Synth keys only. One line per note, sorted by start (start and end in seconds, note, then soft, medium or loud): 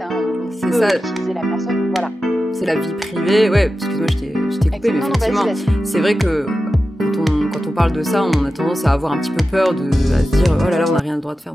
0.10 0.46 F#3 medium
0.10 0.46 B3 medium
0.10 0.46 D#4 medium
0.10 0.46 A4 medium
0.63 0.89 F#3 medium
0.63 0.89 B3 medium
0.63 0.90 D#4 medium
0.63 0.90 F#4 medium
1.03 1.30 F#3 medium
1.03 1.30 B3 medium
1.03 1.30 D#4 medium
1.03 1.30 F#4 medium
1.43 1.61 G3 medium
1.43 1.61 B3 medium
1.43 1.61 E4 medium
1.43 1.61 G4 medium
1.69 2.05 G3 medium
1.69 2.05 B3 medium
1.69 2.05 E4 medium
1.69 2.05 G4 medium
2.22 2.58 G3 medium
2.22 2.58 B3 medium
2.22 2.58 E4 medium
2.22 2.58 A4 medium
2.75 3.02 G3 medium
2.75 3.02 B3 medium
2.75 3.02 E4 medium
2.75 3.02 G4 medium
3.16 3.27 G3 medium
3.16 3.27 B3 medium
3.16 3.29 E4 medium
3.16 3.28 G4 medium
3.28 3.72 G3 medium
3.28 3.72 B3 medium
3.28 3.72 D4 medium
3.28 3.72 G4 loud
3.82 4.18 G3 medium
3.82 4.18 B3 medium
3.82 4.18 D4 medium
3.82 4.18 G4 medium
4.35 4.71 G3 medium
4.35 4.71 B3 medium
4.35 4.71 D4 medium
4.35 4.71 G4 medium
4.88 5.14 G3 medium
4.88 5.14 B3 medium
4.88 5.15 D4 medium
4.88 5.15 G4 medium
5.28 5.55 G3 medium
5.28 5.55 B3 medium
5.28 5.55 D4 medium
5.28 5.55 G4 medium
5.67 5.86 G3 medium
5.67 5.86 A3 medium
5.67 5.86 D4 medium
5.67 5.86 G4 medium
5.94 6.30 G3 medium
5.94 6.30 A3 medium
5.94 6.30 D4 medium
5.94 6.30 G4 medium
6.47 6.83 G3 medium
6.47 6.83 A3 medium
6.47 6.83 D4 medium
6.47 6.83 F#4 medium
7.00 7.27 G3 medium
7.00 7.27 A3 medium
7.00 7.27 D4 medium
7.00 7.27 G4 medium
7.41 7.67 G3 medium
7.41 7.67 A3 medium
7.41 7.67 D4 medium
7.41 7.67 G4 medium
7.80 7.98 F#3 medium
7.80 7.98 B3 medium
7.80 7.98 D#4 medium
7.80 7.98 F#4 medium
8.06 8.42 F#3 medium
8.06 8.42 B3 medium
8.06 8.42 D#4 medium
8.06 8.42 A4 medium
8.59 8.95 F#3 medium
8.59 8.95 B3 medium
8.59 8.95 D#4 medium
8.59 8.95 F#4 medium
9.12 9.39 F#3 medium
9.12 9.39 B3 medium
9.12 9.39 D#4 medium
9.12 9.39 F#4 medium
9.53 9.80 F#3 medium
9.53 9.80 B3 medium
9.53 9.80 D#4 medium
9.53 9.80 F#4 medium
9.92 10.19 G3 medium
9.92 10.19 B3 medium
9.92 10.19 E4 medium
9.92 10.19 G4 medium
10.33 10.50 G3 medium
10.33 10.50 B3 medium
10.33 10.50 E4 medium
10.33 10.50 G4 medium
10.59 11.00 G3 medium
10.59 11.00 B3 medium
10.59 11.00 E4 medium
10.59 11.00 G4 medium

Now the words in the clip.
Hein. On, peut ça. utiliser la personne. Voilà. C'est la vie privée. Ouais, excuse-moi, je t'ai coupé, mais effectivement, c'est vrai que quand on, quand on parle de ça, on a tendance à avoir un petit peu peur, de, à se dire oh là là, on n'a rien le droit de faire